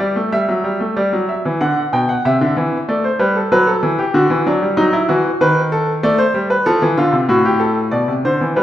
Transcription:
0.00 G3 D5
0.16 A3
0.32 G3 E5
0.49 F#3
0.64 G3
0.80 A3
0.96 G3 D5
1.13 F#3
1.29 E5
1.45 E3
1.61 D3 F#5
1.93 B2 G5
2.09 F#5
2.25 C3 E5
2.41 D3
2.57 E3
2.89 A3 D5
3.04 C5
3.19 G3 B4
3.36 A4
3.52 F#3 B4
3.67 A4
3.83 E3
3.99 G4
4.14 D3 F#4
4.30 E3
4.47 F#3 D4
4.62 G3
4.77 F#3 D#4
4.93 E4
5.09 E3 F#4
5.41 D#3 B4
5.72 A4
6.03 A3 D5
6.18 C5
6.34 G3
6.50 B4
6.66 F3 A4
6.82 E3
6.97 D3 F4
7.13 C3
7.29 A2 F#4
7.45 G4
7.60 A4
7.91 B2 D5
8.08 C3
8.25 D3 C5
8.41 E3
8.56 G3 B4

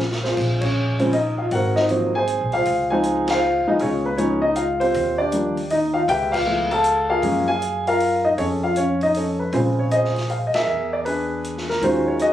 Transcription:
Already playing: A#1 F#4 A#4
0.12 snare
0.23 C4 F4 G#4 C5, snare
0.37 A#1, kick, crash
0.61 C#4 G#4 C#5, kick, crash
0.99 C#3 F3 G#3 C4, open hi-hat
1.13 D#4 D#5, open hi-hat
1.38 F4 F5
1.51 G#1 F#4 A#4 C5 F#5, open hi-hat
1.76 D#4 C5 D#5, snare
1.89 F3 F#3 A#3 C4, open hi-hat
2.15 G#4 C5 G#5
2.27 closed hi-hat
2.41 A#1
2.52 C2 F4 G#4 C5 F5, open hi-hat
2.65 C#2, open hi-hat
2.90 F3 G#3 C4 D#4 G#4 F5 G#5
3.03 closed hi-hat
3.28 F4 F5, snare, ride
3.32 C5
3.67 F3 G#3 B3 D#4 D#5, muted upright bass stroke
3.79 C#2 G#4 C#5, open hi-hat
3.84 C#4 F4
4.05 B3 B4
4.17 F3 G#3 B3 C#4 D#4 C#5, closed hi-hat
4.42 D#4 D#5
4.56 F4 F5, closed hi-hat
4.80 C4 F4 G4 C5, open hi-hat
4.94 D#2, open hi-hat
5.18 D4 G4 D5
5.32 F3 G3 A#3 D4, closed hi-hat
5.57 open hi-hat
5.70 D#4 D#5, open hi-hat
5.94 F4 F5
6.08 C#2 G4 B4 E5 G5, open hi-hat
6.32 F4 B4 F5, kick, crash
6.46 F3 A3 B3 E4
6.71 A4 F5 A5, open hi-hat
6.84 closed hi-hat
7.10 F4 G#4 A#4 F5
7.22 F#2 F3 G#3 A#3 C#4, open hi-hat
7.48 G#4 F5 G#5
7.62 closed hi-hat
7.87 F4 A#4 F5, open hi-hat
8.00 open hi-hat
8.25 D#4 D#5
8.38 F2 C#4 G#4 A4 C#5, open hi-hat
8.63 F4 F5
8.76 C#4 C#5, closed hi-hat
9.01 D#4 D#5, open hi-hat
9.14 C#4 A4 C#5, open hi-hat
9.39 B4
9.53 A#1 C#3 F3 G#3 C4 F4 G#4 C5, open hi-hat
9.79 C#5
9.91 G#4 C5 D#5, closed hi-hat
10.05 snare
10.16 snare, open hi-hat
10.30 F5, open hi-hat
10.47 D#5
10.54 G#4 A#4 E5, snare, ride
10.67 E2
10.93 D5
11.05 D4 G#4 B4, open hi-hat
11.44 closed hi-hat
11.58 snare
11.69 A#4, snare
11.81 D#2 D#3 F#3 G#3 C#4 F4 F#4 C5, open hi-hat
12.08 C#5
12.19 F#4 G#4 D#5, closed hi-hat

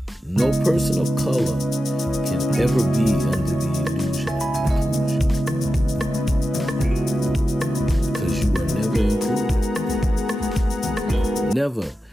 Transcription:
0.36 C#3 G#3 B3 C#4 E4 B4 D#5, shaker
0.40 E4 D#5
0.53 shaker
0.65 shaker
0.80 shaker
0.93 shaker
1.06 shaker
1.19 shaker
1.33 shaker
1.46 shaker
1.60 shaker
1.72 shaker
1.86 shaker
1.99 shaker
2.13 shaker
2.26 shaker
2.40 shaker
2.50 C#3 G#3 B3 C#5, shaker
2.55 E4 F#4
2.67 shaker
2.79 shaker
2.94 shaker
3.07 shaker
3.20 shaker
3.33 cross-stick, shaker
3.47 shaker
3.61 shaker
3.74 shaker
3.87 cross-stick, shaker
4.00 shaker
4.14 shaker
4.27 E5 G#5, cross-stick, shaker
4.40 G#5 B5, shaker
4.54 E5 G#5, shaker
4.65 C#3 G#3 B3 C#4 E4 B4 D#5, kick, shaker
4.69 E4 D#5
4.81 shaker
4.93 high conga, shaker
5.08 shaker
5.21 kick, shaker
5.34 shaker
5.47 cross-stick, low conga, shaker
5.61 high conga, shaker
5.74 kick, low conga, shaker
5.88 shaker
6.01 cross-stick, high conga, shaker
6.14 high conga, shaker
6.28 kick, shaker
6.42 shaker
6.54 high conga, low conga, shaker
6.68 cross-stick, high conga, shaker
6.79 C#3 G#3 B3, kick, shaker
6.83 E4 F4
6.91 F#4
6.96 shaker
7.07 high conga, shaker
7.22 shaker
7.35 kick, shaker
7.48 shaker
7.61 cross-stick, low conga, shaker
7.75 high conga, shaker
7.88 kick, low conga, shaker
8.03 shaker
8.15 cross-stick, high conga, shaker
8.28 high conga, shaker
8.42 kick, shaker
8.56 cross-stick, shaker
8.69 high conga, low conga, shaker
8.82 high conga, shaker
8.93 G#3 B3 D#4 F#4 G#4 F#5 A#5, kick, shaker
8.97 A#4 B4
9.10 shaker
9.22 high conga, shaker
9.37 shaker
9.49 kick, shaker
9.63 shaker
9.76 cross-stick, low conga, shaker
9.90 high conga, shaker
10.03 kick, low conga, shaker
10.17 shaker
10.29 cross-stick, high conga, shaker
10.43 high conga, shaker
10.56 kick, shaker
10.70 shaker
10.83 high conga, low conga, shaker
10.97 cross-stick, high conga, shaker
11.08 G#3 D#4 F#4, kick, shaker
11.12 A#4 B4
11.24 shaker
11.36 high conga, shaker

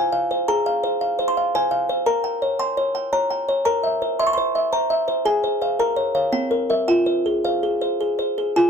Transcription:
Already playing: F4 C5 G#5
0.13 F5
0.31 C5
0.48 G#4 A#5
0.66 F5
0.84 C5
1.01 F5
1.19 C5
1.28 C6
1.37 F5
1.55 C5 G#5
1.71 F5
1.89 C5
2.06 A#4 A#5
2.24 G5
2.42 C#5
2.59 G5 C6
2.77 C#5
2.95 G5
3.13 C#5 A#5
3.30 G5
3.49 C#5
3.65 A#4 A#5
3.83 E5
4.02 C5
4.19 E5 C6
4.27 C#6
4.33 C6
4.38 C5
4.55 E5
4.72 C5 A#5
4.90 E5
5.08 C5
5.25 G#4 G#5
5.44 C5
5.62 C5 F5
5.79 A#4 A#5
5.96 C#5
6.15 C#5 F5
6.32 C4 G5
6.51 A#4
6.70 A#4 E5
6.88 F4 G5
7.06 C5
7.26 G#4
7.44 C5 F5
7.63 G#4
7.81 C5
8.01 G#4
8.19 C5
8.38 G#4
8.56 F4 G#5

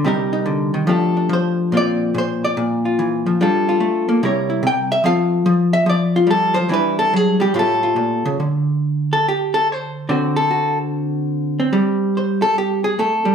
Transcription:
0.04 C3 G3 D#4 G4 A#4
0.33 D#4
0.46 D3
0.74 D#3
0.87 F3 A3 D4 G4 A4
1.17 D4
1.29 F3 C5
1.72 A#2 A#3 C4 F4
1.77 D5
2.14 A#2 C5
2.44 D5
2.57 A#2
2.85 F4
2.99 E3
3.26 F3
3.41 G3 D4 F4 A4
3.69 F4
3.80 A3
4.09 A#3
4.23 C3 G3 E4 A#4 C#5
4.50 E4
4.63 C3
4.67 G5
4.92 E5
5.04 F3 C4 F4 A4 F5
5.46 F3
5.73 E5
5.86 F3 D5
6.16 F4
6.27 G3 A4
6.54 F3 C5
6.69 E3 G3 D4 E4
6.73 B4
6.99 A4
7.14 F#3 G#4
7.40 G3 G4
7.54 A2 A3 F4 G4
7.59 A4
7.83 F4
7.96 A#2
8.25 C#3
8.40 D3
9.13 A4
9.28 G4
9.54 A4
9.72 C5
10.09 D3 C4 F#4
10.36 A4
10.51 F#4
11.60 C4
11.73 G3
12.17 C5
12.42 A4
12.58 G4
12.84 G#4
12.99 A3 A4
13.25 G3

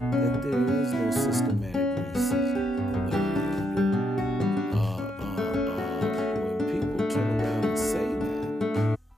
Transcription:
Already playing: B2
0.12 C#4
0.34 D3
0.52 B3
0.67 F#2 C#4
0.93 E4
1.16 C#3
1.33 B2
1.50 A2
1.74 C#4
1.97 E3
2.15 B3
2.31 E2 C#4
2.55 G4
2.77 G2
2.94 F#2
3.11 E2 E3 G3 D4 G4
3.36 D4
3.58 E3
3.77 G3
3.92 B2 D4
4.18 F#4
4.40 E3 G3
4.57 D4
4.72 A2
4.98 C#4
5.21 E3
5.37 A3
5.53 E2 C#4
5.78 F#4
6.01 E3 A3
6.18 C#4
6.36 D2
6.60 D4
6.82 D3
6.99 A3
7.14 A2 D4
7.39 F#4
7.62 D3 A3
7.81 D4
7.96 D2
8.21 D4
8.43 D3
8.61 A3
8.76 A2 D4

